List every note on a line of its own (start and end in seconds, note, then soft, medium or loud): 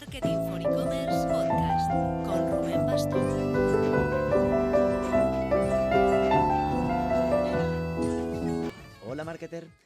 0.22 0.66 A1 soft
0.22 0.66 E5 medium
0.65 1.06 E3 soft
0.65 1.07 C4 soft
0.65 1.07 C5 soft
0.65 0.87 D5 medium
0.86 1.09 E5 soft
1.08 1.48 E3 soft
1.08 1.49 C4 soft
1.08 1.49 C5 soft
1.08 1.31 F5 medium
1.30 1.51 E5 medium
1.50 1.91 E2 soft
1.50 1.71 A5 medium
1.69 1.91 G5 medium
1.90 2.30 E3 soft
1.90 2.30 C4 soft
1.90 2.30 C5 soft
1.90 2.32 F5 medium
2.31 2.70 E3 soft
2.31 2.70 C4 soft
2.31 2.70 C5 soft
2.31 2.53 E5 medium
2.52 2.73 D5 soft
2.72 3.13 G1 soft
2.72 2.93 E5 medium
2.92 3.13 D5 medium
3.12 3.52 G3 soft
3.12 3.52 B3 soft
3.12 3.52 G4 soft
3.12 3.55 C5 medium
3.54 3.91 G3 soft
3.54 3.92 B3 soft
3.54 3.92 G4 soft
3.54 3.75 B4 medium
3.73 3.94 A4 medium
3.93 4.34 D2 soft
3.93 4.13 B4 medium
4.12 4.33 C5 medium
4.32 4.72 G3 soft
4.32 4.72 B3 soft
4.32 4.72 G4 soft
4.32 4.54 D5 medium
4.52 4.74 E5 medium
4.73 5.11 G3 soft
4.73 5.11 B3 soft
4.73 5.11 G4 soft
4.73 5.14 D5 medium
5.12 5.52 C2 soft
5.12 5.52 E5 medium
5.51 5.90 G3 soft
5.51 5.90 C4 soft
5.51 5.90 G4 soft
5.51 5.72 D5 medium
5.71 5.92 E5 medium
5.91 6.29 G3 soft
5.91 6.29 C4 soft
5.91 6.29 G4 soft
5.91 6.13 F5 medium
6.12 6.32 E5 medium
6.31 6.70 D2 medium
6.31 6.51 A5 medium
6.50 6.90 G5 medium
6.72 7.08 F3 soft
6.72 7.08 B3 soft
6.72 7.09 B4 soft
6.89 7.11 F5 medium
7.10 7.50 F3 soft
7.10 7.50 B3 soft
7.10 7.51 B4 soft
7.10 7.32 E5 medium
7.32 7.53 D5 medium
7.53 7.95 E2 soft
7.53 8.70 B4 medium
7.97 8.37 E3 soft
7.97 8.37 B3 soft
7.97 8.37 G#4 soft
8.41 8.70 E3 soft
8.41 8.70 B3 soft
8.41 8.70 G#4 soft